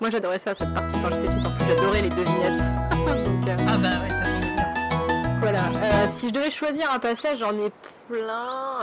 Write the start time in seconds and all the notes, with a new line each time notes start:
0.60 E2 E4
0.78 E4
0.93 E3 G#3 B3 E4 B4 G#5
1.12 E4
1.26 B1 B2 E4
1.44 B3 D#5
1.59 E3 G#3 B3 E4 B4 C#5 G#5
1.77 B3 E4 C5
1.93 E2 E4 B4
2.11 E4 D#5
2.25 E3 G#3 B3 E4 B4 E5 G#5
2.43 B3 E4 G#5
2.59 B1 B2 E4
2.77 E4
2.91 E3 G#3 B3 E4 B4 G#5
3.10 E4
3.25 B1 B2 F#3
3.43 B3
3.58 F#3 B3 D#4 F#4 D#5 B5
3.76 B3
3.91 F#1 F#2 D#4
4.09 F#4 G5
4.24 F#3 B3 D#4 F#4 D#5 G#5 B5
4.42 D#4 F#4 A5
4.57 E2 E3 G#5
4.75 B3 A5
4.90 E3 G#3 B3 E4 B4 G#5 C#6
5.08 B3 E4 A5
5.24 B1 B2 E4 G#5
5.42 E4
5.56 E3 G#3 B3 E4 B4 G#5
5.75 B3 E4
5.89 E2 B2 E3 G#3 B3 E4 B4 G#5
5.94 E4 G#4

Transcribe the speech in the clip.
Moi, j'adorais ça, cette partie quand j'étais petite. En plus, j'adorais les devinettes. Donc, Ah bah ouais, ça tombait bien. Voilà. si je devais choisir un passage, j'en ai plein.